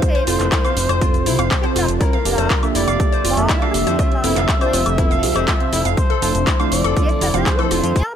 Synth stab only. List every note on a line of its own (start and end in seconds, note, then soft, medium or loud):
0.27 0.61 C4 medium
0.27 0.61 F4 medium
0.27 0.61 A4 medium
0.64 0.99 C4 loud
0.64 0.99 F4 medium
0.64 0.99 C5 loud
1.01 1.36 C4 medium
1.01 1.36 F4 medium
1.01 1.36 A4 loud
1.39 1.61 C4 medium
1.39 1.61 F4 medium
1.39 1.61 C5 loud
1.64 1.99 C4 loud
1.64 1.99 F4 medium
1.64 1.99 A4 loud
2.25 2.60 A#3 medium
2.25 2.60 D4 medium
2.25 2.60 G4 medium
2.25 2.60 D5 medium
2.25 2.60 A5 medium
2.63 2.97 A#3 loud
2.63 2.97 D4 medium
2.63 2.97 G4 medium
2.63 2.97 A4 medium
2.63 2.97 E5 loud
3.00 3.34 A#3 medium
3.00 3.34 D4 medium
3.00 3.34 G4 medium
3.00 3.34 A4 medium
3.00 3.34 D5 loud
3.37 3.59 A#3 medium
3.37 3.59 D4 medium
3.37 3.59 G4 medium
3.37 3.59 A4 medium
3.37 3.59 E5 medium
3.62 3.98 A#3 loud
3.62 3.98 D4 medium
3.62 3.98 G4 medium
3.62 3.98 A4 medium
3.62 3.98 D5 loud
4.24 4.58 C4 medium
4.24 4.58 F4 medium
4.24 4.58 A4 medium
4.61 4.95 C4 loud
4.61 4.95 F4 loud
4.61 4.95 C5 loud
4.98 5.21 C4 medium
4.98 5.21 F4 medium
4.98 5.21 A4 loud
5.23 5.57 C4 medium
5.23 5.57 F4 medium
5.23 5.57 G4 medium
5.60 5.77 C4 medium
5.60 5.77 F4 medium
5.60 5.77 C5 loud
6.22 6.57 F3 medium
6.22 6.57 A3 medium
6.22 6.57 D4 medium
6.22 6.57 E4 medium
6.22 6.57 A4 medium
6.60 6.94 F3 loud
6.60 6.94 A3 medium
6.60 6.94 D4 medium
6.60 6.94 E4 medium
6.60 6.94 C5 loud
6.97 7.31 F3 medium
6.97 7.31 A3 medium
6.97 7.31 D4 medium
6.97 7.31 E4 medium
6.97 7.31 A4 loud
7.34 7.56 F3 medium
7.34 7.56 A3 medium
7.34 7.56 D4 medium
7.34 7.56 E4 medium
7.34 7.56 C5 medium
7.59 7.94 F3 loud
7.59 7.94 A3 medium
7.59 7.94 D4 medium
7.59 7.94 E4 medium
7.59 7.94 A4 loud